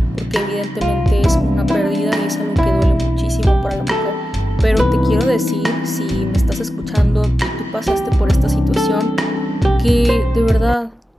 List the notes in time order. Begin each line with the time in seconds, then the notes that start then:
Already playing: A#1 C#3 F3 G#3 C4 D#4 F4
0.18 closed hi-hat
0.34 cross-stick, closed hi-hat
0.64 closed hi-hat
0.81 C2 F4, closed hi-hat
1.06 kick, closed hi-hat
1.19 E3 C4
1.24 C2 G3 E4, kick, closed hi-hat
1.28 B3 D4
1.68 D4, closed hi-hat
1.95 closed hi-hat
2.12 finger snap, cross-stick, closed hi-hat
2.56 B1 E4, kick, closed hi-hat
2.82 kick, closed hi-hat
3.00 closed hi-hat
3.43 G4, kick, closed hi-hat
3.71 C2, closed hi-hat
3.87 finger snap, cross-stick, closed hi-hat
3.91 A4
4.34 G1, closed hi-hat
4.59 kick, closed hi-hat
4.72 E3 C4
4.77 C2 G3 B4, closed hi-hat
4.81 B3 D#4
4.91 E4
5.21 closed hi-hat
5.48 closed hi-hat
5.65 finger snap, cross-stick, closed hi-hat
6.09 A1, closed hi-hat
6.35 kick, closed hi-hat
6.52 closed hi-hat
6.81 muted upright bass stroke
6.95 B1, kick, closed hi-hat
7.24 closed hi-hat
7.39 finger snap, cross-stick, closed hi-hat
7.86 D2 G4, closed hi-hat
8.12 kick, closed hi-hat
8.25 E3 C4
8.30 C2 G3, kick, closed hi-hat
8.37 C#4
8.43 D4
8.74 A4, closed hi-hat
9.01 closed hi-hat
9.18 finger snap, cross-stick, closed hi-hat
9.62 B1 G4, kick, closed hi-hat
9.88 kick, closed hi-hat
10.05 C5, closed hi-hat
10.48 kick, closed hi-hat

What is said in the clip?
Porque evidentemente es una pérdida y es algo que duele muchísimo para la mujer. Pero te quiero decir, si me estás escuchando y tú pasaste por esta situación, que de verdad